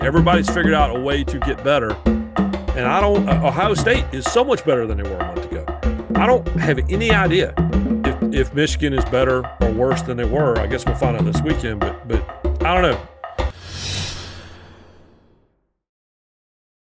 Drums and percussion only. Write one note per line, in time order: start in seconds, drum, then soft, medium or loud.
0.01 bombo rim medium
0.01 djembe slap soft
0.01 djembe tone medium
0.16 bombo low loud
0.16 cowbell medium
0.16 djembe bass medium
0.33 djembe slap medium
0.48 bombo rim loud
0.48 cowbell soft
0.48 djembe tone medium
0.64 djembe tone loud
0.79 bombo low loud
0.79 cowbell soft
0.79 djembe tone medium
0.95 bombo rim medium
0.95 djembe slap soft
1.11 djembe slap soft
1.11 djembe slap medium
1.11 djembe tone medium
1.11 djembe bass medium
1.27 cowbell soft
1.27 djembe tone medium
1.42 bombo rim medium
1.42 bombo low medium
1.58 cowbell soft
1.58 djembe slap soft
1.74 djembe tone medium
1.90 djembe slap medium
1.90 djembe slap soft
2.05 bombo low medium
2.05 cowbell medium
2.05 djembe slap medium
2.05 djembe bass soft
2.21 djembe slap soft
2.36 bombo rim medium
2.36 cowbell soft
2.36 djembe slap medium
2.36 djembe tone medium
2.53 djembe slap loud
2.68 bombo low medium
2.68 cowbell soft
2.68 djembe slap medium
2.84 bombo rim medium
2.84 djembe slap soft
3.00 djembe slap soft
3.00 djembe slap medium
3.00 djembe tone medium
3.00 djembe bass medium
3.15 cowbell soft
3.15 djembe slap medium
3.31 bombo rim medium
3.31 bombo low medium
3.31 djembe slap medium
3.47 cowbell soft
3.47 djembe slap soft
3.63 djembe slap medium
3.63 djembe tone medium
3.78 bombo rim medium
3.78 djembe slap medium
3.78 djembe slap soft
3.94 bombo low loud
3.94 cowbell medium
3.94 djembe slap medium
3.94 djembe bass medium
4.10 djembe slap medium
4.26 bombo rim loud
4.26 cowbell soft
4.26 djembe slap medium
4.26 djembe tone medium
4.57 bombo rim soft
4.57 cowbell soft
4.57 djembe slap soft
4.73 bombo rim medium
4.73 djembe slap medium
4.89 djembe tone medium
4.89 djembe bass medium
5.05 bombo rim soft
5.05 cowbell soft
5.20 bombo rim medium
5.20 djembe tone medium
5.36 bombo rim soft
5.36 cowbell soft
5.36 djembe slap medium
5.36 djembe tone medium
5.51 bombo rim soft
5.51 djembe tone medium
5.68 bombo rim medium
5.68 djembe tone medium
5.83 bombo low medium
5.83 cowbell medium
5.83 djembe bass medium
5.99 djembe slap medium
5.99 djembe tone medium
6.15 bombo rim medium
6.15 cowbell soft
6.15 djembe tone medium
6.30 djembe slap soft
6.30 djembe tone medium
6.46 bombo low medium
6.46 cowbell soft
6.46 djembe tone medium
6.62 bombo rim medium
6.62 djembe slap medium
6.78 djembe slap soft
6.78 djembe tone medium
6.78 djembe bass medium
6.93 cowbell soft
7.10 bombo rim loud
7.10 bombo low medium
7.25 cowbell soft
7.25 djembe slap medium
7.25 djembe tone medium
7.40 djembe tone medium
7.57 bombo rim medium
7.57 djembe slap soft
7.57 djembe bass medium
7.72 bombo low loud
7.72 cowbell medium
7.72 djembe tone medium
7.72 djembe bass medium
7.88 djembe slap medium
8.04 bombo rim loud
8.04 cowbell soft
8.04 djembe tone medium
8.04 djembe bass medium
8.20 djembe slap soft
8.36 bombo low loud
8.36 cowbell soft
8.52 djembe slap medium
8.68 djembe slap soft
8.68 djembe tone medium
8.68 djembe bass medium
8.98 bombo rim medium
8.98 bombo low medium
8.98 djembe tone medium
9.06 djembe slap medium
9.14 cowbell soft
9.14 djembe slap soft
9.22 djembe tone medium
9.30 djembe slap medium
9.30 djembe tone medium
9.44 bombo rim medium
9.44 djembe slap soft
9.60 bombo low loud
9.60 cowbell medium
9.60 djembe bass medium
9.77 djembe slap medium
9.91 bombo rim medium
9.91 cowbell soft
9.91 djembe tone medium
10.09 djembe slap soft
10.23 bombo low medium
10.23 cowbell soft
10.40 bombo rim medium
10.40 djembe slap soft
10.55 djembe slap soft
10.55 djembe slap medium
10.55 djembe tone medium
10.55 djembe bass medium
10.71 cowbell soft
10.71 djembe tone medium
10.87 bombo rim medium
10.87 bombo low medium
10.87 djembe slap medium
11.02 cowbell soft
11.02 djembe slap soft
11.02 djembe tone medium
11.19 djembe slap medium
11.19 djembe tone medium
11.35 bombo rim medium
11.35 djembe slap soft
11.35 djembe tone medium
11.50 bombo rim soft
11.50 bombo low medium
11.50 cowbell medium
11.50 djembe tone medium
11.50 djembe bass medium
11.65 bombo rim soft
11.65 djembe slap medium
11.81 bombo rim medium
11.81 cowbell soft
11.81 djembe tone medium
12.13 bombo rim soft
12.13 bombo low medium
12.13 cowbell soft
12.13 djembe tone medium
12.29 bombo rim medium
12.29 djembe slap medium
12.44 bombo rim soft
12.44 djembe tone medium
12.44 djembe bass medium
12.60 cowbell soft
12.60 djembe tone medium
12.77 bombo rim medium
12.77 bombo low medium
12.77 djembe slap soft
12.92 cowbell soft
12.92 djembe slap medium
12.92 djembe slap soft
13.08 djembe slap soft
13.24 bombo rim medium
13.39 bombo low loud
13.39 cowbell medium
13.39 djembe slap loud
13.39 djembe bass medium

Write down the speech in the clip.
Everybody's figured out a way to get better. And I don't, uh, Ohio State is so much better than they were a month ago. I don't have any idea if if Michigan is better or worse than they were. I guess we'll find out this weekend, but but I don't know.